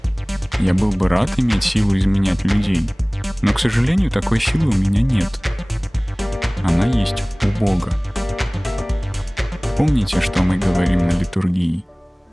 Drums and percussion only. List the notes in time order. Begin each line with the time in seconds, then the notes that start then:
0.04 kick, closed hi-hat
0.18 closed hi-hat
0.29 open hi-hat
0.42 closed hi-hat
0.53 kick, clap, closed hi-hat
0.67 closed hi-hat
0.78 open hi-hat
0.91 closed hi-hat
1.03 kick, closed hi-hat
1.16 closed hi-hat
1.27 open hi-hat
1.41 closed hi-hat
1.51 kick, clap, closed hi-hat
1.65 closed hi-hat
1.76 open hi-hat
1.90 closed hi-hat
2.01 kick, closed hi-hat
2.14 closed hi-hat
2.26 open hi-hat
2.39 closed hi-hat
2.50 kick, clap, closed hi-hat
2.63 closed hi-hat
2.75 open hi-hat
2.88 closed hi-hat
2.99 kick, closed hi-hat
3.13 closed hi-hat
3.24 open hi-hat
3.37 closed hi-hat
3.48 kick, clap, closed hi-hat
3.62 closed hi-hat
3.73 open hi-hat
3.86 closed hi-hat
3.98 kick, closed hi-hat
4.11 closed hi-hat
4.22 open hi-hat
4.36 closed hi-hat
4.46 kick, clap, closed hi-hat
4.60 closed hi-hat
4.71 open hi-hat
4.85 closed hi-hat
4.96 kick, closed hi-hat
5.09 closed hi-hat
5.21 open hi-hat
5.34 closed hi-hat
5.45 kick, clap, closed hi-hat
5.59 closed hi-hat
5.70 open hi-hat
5.83 closed hi-hat
5.94 kick, closed hi-hat, ride
6.08 closed hi-hat
6.19 open hi-hat, ride
6.32 closed hi-hat
6.43 kick, snare, clap, closed hi-hat, ride
6.57 closed hi-hat
6.68 open hi-hat, ride
6.82 closed hi-hat
6.93 kick, closed hi-hat, ride
7.06 closed hi-hat
7.17 snare, open hi-hat, ride
7.31 closed hi-hat
7.41 kick, snare, clap, closed hi-hat, ride
7.55 closed hi-hat, ride
7.67 open hi-hat
7.80 closed hi-hat
7.91 kick, closed hi-hat, ride
8.04 closed hi-hat, ride
8.16 open hi-hat, ride
8.29 closed hi-hat
8.40 kick, snare, clap, closed hi-hat, ride
8.54 snare, closed hi-hat
8.65 snare, open hi-hat, ride
8.78 closed hi-hat
8.89 kick, closed hi-hat, ride
9.03 closed hi-hat, ride
9.14 open hi-hat, ride
9.27 closed hi-hat
9.38 kick, snare, clap, closed hi-hat, ride
9.52 closed hi-hat, ride
9.63 open hi-hat, ride
9.77 closed hi-hat
9.88 kick, closed hi-hat, ride
10.01 closed hi-hat
10.12 open hi-hat, ride
10.26 closed hi-hat
10.36 kick, snare, clap, closed hi-hat, ride
10.50 closed hi-hat
10.62 snare, open hi-hat, ride
10.75 closed hi-hat
10.86 kick, closed hi-hat, ride
10.99 closed hi-hat
11.11 snare, open hi-hat, ride
11.24 closed hi-hat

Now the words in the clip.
Я был бы рад иметь силу изменять людей, но, к сожалению, такой силы у меня нет. Она есть у Бога. Помните, что мы говорим на литургии?